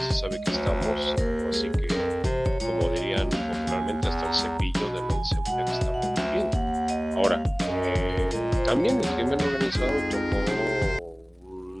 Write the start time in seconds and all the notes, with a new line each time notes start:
Already playing: C3
0.10 D#5, kick, closed hi-hat, shaker
0.31 closed hi-hat, high conga, shaker
0.45 D2 C#5, snare, closed hi-hat, shaker
0.66 kick, shaker
0.81 C5, closed hi-hat, low conga, shaker
1.02 shaker
1.17 D#2 A#4, kick, closed hi-hat, shaker
1.39 shaker
1.52 G#4, closed hi-hat, high conga, shaker
1.73 F2, kick, shaker
1.88 F2 A#4, snare, closed hi-hat, shaker
2.10 shaker
2.24 C3 C5, kick, closed hi-hat, low conga, shaker
2.45 C#5, kick, shaker
2.60 A#2 C#5, closed hi-hat, high conga, shaker
2.81 kick, closed hi-hat, shaker
2.96 D#5, closed hi-hat, shaker
3.16 kick, closed hi-hat, high conga, shaker
3.31 D#2 F5, snare, closed hi-hat, shaker
3.53 snare, shaker
3.67 G#5, closed hi-hat, low conga, shaker
3.88 shaker
4.03 E2, kick, closed hi-hat, shaker
4.24 A#5, shaker
4.38 closed hi-hat, high conga, shaker
4.59 B2, kick, shaker
4.74 B2 B5, snare, closed hi-hat, shaker
4.96 shaker
5.10 G#5, kick, closed hi-hat, low conga, shaker
5.32 kick, shaker
5.45 B2 F#5, closed hi-hat, high conga, shaker
5.67 E5, snare, closed hi-hat, shaker
5.81 kick, closed hi-hat, shaker
5.94 F#5
6.02 closed hi-hat, high conga, shaker
6.16 D2 E5, snare, closed hi-hat, shaker
6.40 shaker
6.52 D#2 F#5, kick, closed hi-hat, low conga, shaker
6.74 shaker
6.88 D#5, closed hi-hat, shaker
7.11 shaker
7.24 F5, closed hi-hat, high conga, shaker
7.45 F#2, kick, shaker
7.59 F#2 D#5, snare, closed hi-hat, shaker
7.83 C#5, shaker
7.95 kick, closed hi-hat, low conga, shaker
8.09 A#4
8.17 kick, shaker
8.31 A#2 D#5, closed hi-hat
8.35 high conga, shaker
8.52 kick, closed hi-hat, shaker
8.57 C5
8.68 closed hi-hat, shaker
8.80 C#5
8.89 closed hi-hat, high conga, shaker
9.03 E2, snare, closed hi-hat, shaker
9.27 shaker
9.39 F#4, snare, closed hi-hat, low conga, shaker
9.61 snare, shaker
9.72 F2 G#3 C4 D#4 F4 G4, kick, closed hi-hat
9.77 G#4, shaker
9.98 shaker
10.11 A#4, closed hi-hat, high conga, shaker
10.32 kick, shaker
10.46 C3 C5, snare, closed hi-hat, shaker
10.68 shaker
10.82 kick, closed hi-hat, low conga, shaker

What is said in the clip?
se sabe que estamos, o así que, como dirían popularmente, hasta el cepillo de la inseguridad que estamos viviendo. Ahora, eh, también el crimen organizado tocó un